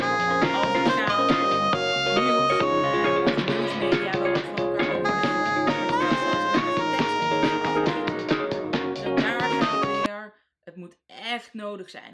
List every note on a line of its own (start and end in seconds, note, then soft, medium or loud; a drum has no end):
0.00 0.13 A#1 loud
0.00 0.59 A#2 medium
0.00 2.57 A#3 medium
0.00 1.71 C4 medium
0.00 0.14 C#4 medium
0.00 3.45 C#4 medium
0.00 1.71 F4 medium
0.00 0.46 G#4 medium
0.00 0.15 A#4 medium
0.00 0.15 C5 medium
0.19 0.50 F2 loud
0.19 closed hi-hat medium
0.30 0.41 C#4 medium
0.30 0.42 A#4 medium
0.30 0.42 C5 medium
0.42 0.54 C#4 medium
0.42 0.54 F4 medium
0.42 0.87 A#4 loud
0.42 0.55 C5 medium
0.42 snare loud
0.42 closed hi-hat medium
0.53 0.70 C#4 medium
0.53 0.70 A#4 medium
0.53 0.70 C5 medium
0.63 0.95 C2 medium
0.63 kick medium
0.63 closed hi-hat medium
0.75 0.85 C#4 medium
0.75 0.85 F4 medium
0.75 0.84 C5 medium
0.75 snare soft
0.85 1.02 C#4 medium
0.85 1.02 A#4 medium
0.85 1.03 C5 medium
0.85 0.98 C5 medium
0.85 snare loud
0.85 closed hi-hat loud
1.07 1.29 A#1 medium
1.07 1.76 D#5 loud
1.07 kick medium
1.07 closed hi-hat medium
1.18 1.30 C#4 medium
1.18 1.30 A#4 medium
1.18 1.30 C5 medium
1.29 1.45 G#1 medium
1.29 1.41 C#4 medium
1.29 1.42 F4 medium
1.29 1.42 C5 medium
1.29 snare loud
1.29 closed hi-hat medium
1.40 1.57 C#4 medium
1.40 1.57 A#4 medium
1.40 1.58 C5 medium
1.51 1.67 G1 loud
1.51 closed hi-hat medium
1.72 1.89 F#1 loud
1.72 2.60 F#3 medium
1.72 2.59 F#4 medium
1.72 1.90 F#4 medium
1.72 1.90 A#4 medium
1.72 1.90 C#5 medium
1.72 2.20 F5 loud
1.72 kick loud
1.95 2.27 C#2 medium
2.06 2.17 F#4 medium
2.06 2.17 A#4 medium
2.06 2.18 C#5 medium
2.17 2.29 F#4 medium
2.17 2.30 A#4 medium
2.17 2.30 C#5 medium
2.17 2.65 D#5 loud
2.28 2.45 F#4 medium
2.28 2.46 A#4 medium
2.28 2.45 D#5 medium
2.38 2.54 C#2 medium
2.50 2.60 F#4 medium
2.50 2.60 A#4 medium
2.50 2.59 C#5 medium
2.60 2.68 C#2 loud
2.60 3.22 C#3 medium
2.60 3.46 F3 medium
2.60 3.46 G#3 medium
2.60 2.81 D#4 medium
2.60 2.77 F4 medium
2.60 3.46 F4 medium
2.60 2.77 G#4 medium
2.60 2.78 C#5 medium
2.60 kick medium
2.64 3.28 C#5 medium
2.71 2.79 F2 medium
2.82 2.90 C#2 medium
2.82 3.04 G#3 medium
2.82 3.04 F4 medium
2.93 3.01 C2 medium
2.93 3.05 F4 medium
2.93 3.05 G#4 medium
2.93 3.05 C#5 medium
3.04 3.12 A#1 loud
3.04 3.46 F3 medium
3.04 3.46 C#4 medium
3.04 3.17 F4 medium
3.04 3.17 G#4 medium
3.04 3.18 C#5 medium
3.16 3.33 F4 medium
3.16 3.33 G#4 medium
3.16 3.33 C#5 medium
3.26 3.42 D2 medium
3.26 snare loud
3.37 snare loud
3.47 3.64 C#2 loud
3.47 4.10 C#3 medium
3.47 5.22 F3 medium
3.47 5.22 G#3 medium
3.47 5.21 C#4 medium
3.47 5.22 F4 medium
3.47 3.65 F4 medium
3.47 3.65 G#4 medium
3.47 3.66 C#5 medium
3.47 kick loud
3.47 snare medium
3.47 crash medium
3.70 4.01 G#1 medium
3.70 closed hi-hat medium
3.82 3.99 F4 medium
3.82 3.99 G#4 medium
3.82 3.99 C#5 medium
3.92 4.04 F4 medium
3.92 4.05 G#4 medium
3.92 4.06 C#5 medium
3.92 snare medium
3.92 closed hi-hat medium
4.13 4.45 C#2 medium
4.13 4.37 F4 medium
4.13 4.37 G#4 medium
4.13 4.37 C#5 medium
4.13 kick medium
4.13 closed hi-hat medium
4.25 4.36 F4 soft
4.25 4.35 G#4 soft
4.25 4.35 C#5 medium
4.35 kick medium
4.35 snare medium
4.35 closed hi-hat medium
4.57 4.74 C2 medium
4.57 4.75 F4 loud
4.57 4.75 G#4 medium
4.57 4.75 C#5 medium
4.57 kick medium
4.57 closed hi-hat medium
4.79 4.96 D#2 medium
4.79 4.92 F4 medium
4.79 4.92 G#4 medium
4.79 4.93 C#5 loud
4.79 snare medium
4.90 5.08 F4 medium
4.90 5.08 G#4 medium
4.90 5.08 C5 medium
4.95 mid tom medium
5.02 5.18 D2 medium
5.02 5.65 G#4 medium
5.09 floor tom loud
5.23 5.39 C#2 loud
5.23 5.85 C#3 medium
5.23 6.97 F3 medium
5.23 8.70 G#3 medium
5.23 6.97 C#4 medium
5.23 8.70 D#4 medium
5.23 5.41 D#4 medium
5.23 5.41 F4 medium
5.23 5.41 C#5 medium
5.23 kick loud
5.23 snare medium
5.23 closed hi-hat medium
5.45 5.77 G#1 medium
5.45 closed hi-hat medium
5.56 5.68 D#4 medium
5.56 5.68 F4 medium
5.56 5.68 C#5 medium
5.67 5.80 D#4 medium
5.67 5.80 F4 medium
5.67 5.89 A#4 medium
5.67 5.81 C#5 medium
5.67 snare medium
5.67 closed hi-hat medium
5.78 6.01 D#4 medium
5.78 6.01 F4 medium
5.78 6.02 C#5 medium
5.89 6.21 C2 medium
5.89 6.60 C5 loud
5.89 kick medium
5.89 closed hi-hat medium
6.00 6.11 D#4 soft
6.00 6.11 F4 medium
6.00 6.10 C#5 medium
6.00 snare soft
6.11 6.32 C4 medium
6.11 6.32 G#4 medium
6.11 snare loud
6.11 closed hi-hat medium
6.21 6.45 D#4 medium
6.21 6.45 F4 medium
6.21 6.45 C#5 medium
6.32 6.49 A#1 medium
6.32 6.54 G#3 medium
6.32 6.54 F4 medium
6.32 kick medium
6.32 closed hi-hat medium
6.54 6.70 A#1 medium
6.54 6.67 D#4 medium
6.54 6.97 D#4 medium
6.54 6.68 F4 medium
6.54 6.68 C#5 medium
6.54 snare loud
6.54 closed hi-hat medium
6.59 6.83 C#5 loud
6.66 6.83 D#4 medium
6.66 6.84 F4 medium
6.66 6.84 C#5 medium
6.77 6.93 A1 medium
6.77 kick medium
6.77 closed hi-hat medium
6.81 8.11 A#4 loud
6.98 7.14 G#1 loud
6.98 7.61 G#2 medium
6.98 8.73 D#3 medium
6.98 10.06 A#3 medium
6.98 7.17 D#4 medium
6.98 7.17 G#4 medium
6.98 7.17 A#4 medium
6.98 kick loud
6.98 snare medium
6.98 closed hi-hat medium
7.20 7.52 D#2 medium
7.20 closed hi-hat medium
7.31 7.43 D#4 medium
7.31 7.43 G#4 medium
7.31 7.43 C#5 medium
7.43 7.55 D#4 medium
7.43 7.56 G#4 medium
7.43 7.56 A#4 medium
7.43 snare medium
7.43 closed hi-hat medium
7.52 7.76 D#4 medium
7.52 7.76 G#4 medium
7.52 7.76 A#4 medium
7.64 7.96 D#2 medium
7.64 7.86 C4 medium
7.64 7.86 G#4 medium
7.64 kick medium
7.64 closed hi-hat medium
7.75 7.86 D#4 medium
7.75 7.86 G#4 soft
7.75 7.85 A#4 soft
7.86 8.08 G#3 medium
7.86 8.08 F4 medium
7.86 snare loud
7.86 closed hi-hat medium
7.96 8.20 D#4 medium
7.96 8.20 G#4 medium
7.96 8.20 A#4 medium
8.07 8.24 A#1 medium
8.07 8.72 F#3 medium
8.07 8.71 D#4 medium
8.07 kick medium
8.07 closed hi-hat medium
8.19 closed hi-hat medium
8.29 8.38 C#2 medium
8.29 8.43 D#4 medium
8.29 8.44 G#4 medium
8.29 8.44 A#4 medium
8.29 snare loud
8.29 closed hi-hat medium
8.40 8.58 D#4 medium
8.40 8.58 G#4 medium
8.40 8.58 C#5 medium
8.51 8.60 G#1 medium
8.51 kick medium
8.51 closed hi-hat medium
8.64 8.71 G1 medium
8.73 8.90 F#1 loud
8.73 10.06 F#3 medium
8.73 8.91 C#4 medium
8.73 10.06 C#4 medium
8.73 8.91 F#4 medium
8.73 10.06 F#4 medium
8.73 8.91 A#4 medium
8.73 kick medium
8.73 snare medium
8.73 closed hi-hat medium
8.96 9.28 C#2 medium
8.96 closed hi-hat medium
9.06 9.18 C#4 medium
9.06 9.18 F#4 medium
9.06 9.18 A#4 medium
9.17 9.30 C#4 medium
9.17 9.31 F#4 medium
9.17 9.31 A#4 medium
9.17 snare loud
9.17 closed hi-hat medium
9.29 9.52 C#4 medium
9.29 9.52 F#4 medium
9.29 9.52 C5 medium
9.40 9.72 D#2 medium
9.40 9.61 A#4 medium
9.40 kick medium
9.40 closed hi-hat medium
9.51 9.61 C#4 medium
9.51 9.61 F#4 medium
9.51 9.60 A#4 medium
9.51 snare soft
9.61 9.85 D#5 medium
9.61 snare loud
9.61 closed hi-hat medium
9.72 9.95 C#4 medium
9.72 9.96 F#4 medium
9.72 9.96 G#4 medium
9.72 closed hi-hat soft
9.83 9.99 C#2 medium
9.83 10.06 C#5 medium
9.83 kick medium
9.83 closed hi-hat medium
9.94 closed hi-hat medium